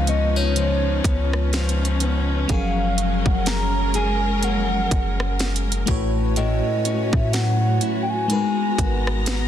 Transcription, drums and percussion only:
0.07 closed hi-hat medium
0.56 closed hi-hat medium
1.04 kick medium
1.04 closed hi-hat medium
1.33 cross-stick loud
1.53 snare loud
1.53 closed hi-hat soft
1.69 closed hi-hat medium
1.85 closed hi-hat medium
2.00 closed hi-hat medium
2.49 kick loud
2.49 closed hi-hat medium
2.98 closed hi-hat medium
3.26 kick medium
3.46 snare loud
3.46 closed hi-hat medium
3.94 closed hi-hat medium
4.43 closed hi-hat medium
4.91 kick medium
4.91 closed hi-hat medium
5.20 cross-stick loud
5.39 snare loud
5.39 closed hi-hat soft
5.56 closed hi-hat medium
5.72 closed hi-hat medium
5.87 kick loud
5.87 closed hi-hat medium
6.36 closed hi-hat medium
6.85 closed hi-hat medium
7.13 kick medium
7.13 cross-stick medium
7.33 snare loud
7.33 closed hi-hat medium
7.81 closed hi-hat medium
8.30 closed hi-hat medium
8.78 kick medium
8.78 closed hi-hat medium
9.07 cross-stick loud
9.26 snare loud
9.26 closed hi-hat medium

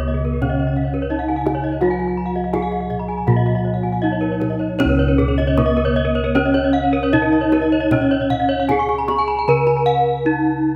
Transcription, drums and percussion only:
0.25 kendang slap soft
0.42 kendang low medium
0.76 kendang low soft
0.94 kendang slap soft
1.29 kendang slap soft
1.47 kendang high soft
1.81 kendang high soft
1.99 kendang slap soft
2.35 kendang slap soft
2.54 kendang high soft
2.54 kendang low soft
2.72 kendang slap soft
2.90 kendang low soft
3.09 kendang slap soft
3.28 kendang low soft
3.46 kendang slap soft
3.84 kendang slap soft
4.22 kendang slap soft
4.41 kendang high soft
4.41 kendang low soft
4.61 kendang slap soft
4.80 kendang high medium
4.80 kendang low medium
5.19 kendang low medium
5.39 kendang slap soft
5.57 kendang high medium
5.57 kendang low medium
5.77 kendang slap soft
6.36 kendang high medium
6.54 kendang slap soft
7.13 kendang low medium
7.52 kendang high medium
7.91 kendang low medium
8.30 kendang low medium
8.69 kendang high medium
8.69 kendang low medium
8.88 kendang slap soft
9.08 kendang high medium
9.67 kendang slap soft

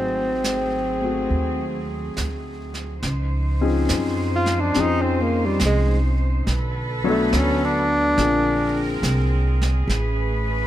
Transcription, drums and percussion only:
0.44 snare soft
0.44 hi-hat pedal medium
1.30 brush sweep soft
2.17 snare soft
2.17 hi-hat pedal soft
2.74 snare soft
3.03 brush sweep soft
3.03 snare soft
3.89 snare medium
3.89 hi-hat pedal medium
4.46 snare soft
4.74 brush sweep soft
4.74 snare soft
5.60 snare medium
5.60 hi-hat pedal medium
6.47 brush sweep soft
6.47 snare soft
7.33 snare medium
7.33 hi-hat pedal medium
8.18 brush sweep soft
8.18 snare soft
9.03 snare medium
9.03 hi-hat pedal medium
9.62 snare soft
9.89 brush sweep soft
9.89 snare soft

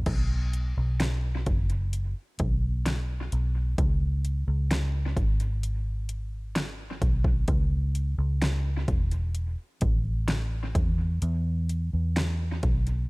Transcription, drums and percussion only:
0.06 kick loud
0.06 crash medium
0.53 closed hi-hat medium
1.00 snare loud
1.00 closed hi-hat medium
1.46 kick medium
1.46 closed hi-hat soft
1.70 closed hi-hat soft
1.93 closed hi-hat medium
2.39 kick medium
2.39 closed hi-hat medium
2.86 snare medium
2.86 closed hi-hat medium
3.32 closed hi-hat medium
3.78 kick loud
3.78 closed hi-hat medium
4.25 closed hi-hat medium
4.71 snare loud
4.71 closed hi-hat medium
5.17 kick medium
5.17 closed hi-hat medium
5.40 closed hi-hat soft
5.63 closed hi-hat medium
6.09 closed hi-hat medium
6.56 snare loud
6.56 closed hi-hat medium
7.02 kick medium
7.02 closed hi-hat medium
7.24 kick medium
7.48 kick loud
7.48 closed hi-hat medium
7.95 closed hi-hat medium
8.42 snare loud
8.42 closed hi-hat medium
8.88 kick medium
8.88 closed hi-hat medium
9.11 closed hi-hat soft
9.35 closed hi-hat medium
9.81 kick medium
9.81 closed hi-hat medium
10.28 snare loud
10.28 closed hi-hat medium
10.75 kick loud
10.75 closed hi-hat medium
11.22 closed hi-hat medium
11.69 closed hi-hat medium
12.16 snare loud
12.16 closed hi-hat medium
12.63 kick medium
12.63 closed hi-hat medium
12.87 closed hi-hat soft

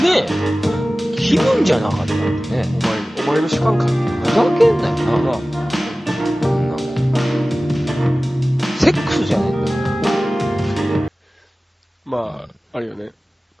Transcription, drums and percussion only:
0.28 snare soft
0.28 closed hi-hat medium
0.46 closed hi-hat soft
0.63 kick loud
0.63 closed hi-hat medium
0.99 closed hi-hat medium
1.18 kick medium
1.18 closed hi-hat soft
1.37 snare loud
1.37 closed hi-hat medium
1.41 clap medium
1.72 closed hi-hat medium
1.91 kick medium
1.91 snare soft
1.91 closed hi-hat soft
2.08 closed hi-hat medium
2.27 kick medium
2.44 closed hi-hat medium
2.63 closed hi-hat soft
2.81 snare medium
2.81 closed hi-hat medium
2.85 clap medium
3.17 snare soft
3.17 closed hi-hat medium
3.36 closed hi-hat soft
3.53 kick loud
3.53 closed hi-hat medium
3.88 closed hi-hat medium
4.07 kick medium
4.07 closed hi-hat soft
4.25 snare loud
4.25 closed hi-hat medium
4.29 clap medium
4.61 kick medium
4.61 closed hi-hat medium
4.79 kick medium
4.79 snare soft
4.79 closed hi-hat soft
4.97 closed hi-hat medium
5.16 kick medium
5.33 closed hi-hat medium
5.53 closed hi-hat soft
5.70 snare loud
5.70 closed hi-hat medium
5.74 clap medium
6.07 snare soft
6.07 closed hi-hat medium
6.26 closed hi-hat soft
6.42 kick loud
6.42 closed hi-hat medium
6.78 closed hi-hat medium
6.96 kick medium
6.96 closed hi-hat soft
7.15 snare loud
7.15 closed hi-hat medium
7.20 clap medium
7.51 kick medium
7.51 closed hi-hat medium
7.70 kick medium
7.70 snare soft
7.70 closed hi-hat soft
7.87 closed hi-hat medium
8.06 kick medium
8.23 closed hi-hat medium
8.42 closed hi-hat soft
8.60 snare medium
8.60 closed hi-hat medium
8.64 clap medium
8.94 kick medium
8.94 closed hi-hat medium
8.98 snare soft
9.14 closed hi-hat soft
9.31 kick loud
9.31 closed hi-hat medium
9.67 closed hi-hat medium
9.85 kick medium
9.85 closed hi-hat soft
10.04 snare loud
10.04 closed hi-hat medium
10.08 clap medium
10.40 kick medium
10.40 closed hi-hat medium
10.58 kick medium
10.58 snare soft
10.58 closed hi-hat soft
10.76 closed hi-hat medium
10.95 kick medium

